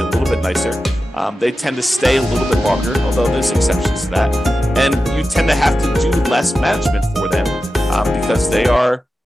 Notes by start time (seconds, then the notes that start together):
Already playing: riser
0.12 D#2 F3 C#4 D#4 G#4, kick, cross-stick, shaker
0.26 C#5, low conga, shaker
0.43 high conga, shaker
0.55 C#2 F3 C#4 D#4 G#4 C#5, cross-stick, shaker
0.72 shaker
0.85 kick, snare
2.05 G#1 F3 C4 D#4 G#4 F5, kick, crash, downlifter, low conga, shaker
2.22 mid tom, shaker
2.35 D#5, high conga, shaker
2.52 G#1 F3 C4 D#4 G#4, kick, cross-stick, shaker
2.65 C5, low conga, shaker
2.83 high conga, shaker
2.95 A#1 F3 C4 D#4 G#4 C5, cross-stick, shaker
3.12 shaker
3.25 F3 C4 D#4 G#4, low conga, shaker
3.42 G#4, shaker
3.55 C2 A#4, kick, shaker
3.72 F3 C4 D#4 G#4, high conga, shaker
3.85 G#1 C5, kick, cross-stick, shaker
4.02 high conga, shaker
4.15 C2 F3 C4 D#4 G#4, low conga, shaker
4.33 G#4, shaker
4.45 A#1 F3 A#3 C#4 G#4 F5, low conga, shaker
4.63 mid tom, shaker
4.76 D#5, high conga, shaker
4.92 A#1 F3 A#3 C#4 G#4, kick, cross-stick, shaker
5.06 C#5, low conga, shaker
5.23 high conga, shaker
5.35 G#1 F3 A#3 C#4 G#4 C#5, shaker
5.53 shaker
5.65 G#1 F3 A#3 C#4 G#4, low conga, shaker
5.83 G#4, shaker
5.95 A#4, kick, cross-stick, shaker
6.12 A#1 F3 A#3 C#4 G#4, cross-stick, high conga, shaker
6.25 C5, cross-stick, shaker
6.42 high conga, shaker
6.55 G#1 F3 C4 D#4 G#4, kick, low conga, shaker
6.73 G#4, shaker
6.85 F5, kick, low conga, shaker
7.03 mid tom, shaker
7.15 D#5, high conga, shaker
7.32 F3 C4 D#4 G#4, kick, cross-stick, shaker
7.45 C5, low conga, shaker
7.63 high conga, shaker
7.75 G#1 F3 C4 D#4 G#4 C5, cross-stick, open hi-hat, shaker
7.92 shaker
8.05 F3 C4 D#4 G#4, low conga, shaker
8.23 G#4, shaker
8.35 G#1 A#4, kick, shaker
8.52 F3 C4 D#4 G#4, high conga, shaker
8.65 A#1 C5, kick, cross-stick, shaker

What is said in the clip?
a little bit nicer. Um, they tend to stay a little bit longer, although there's exceptions to that. And you tend to have to do less management for them um, because they are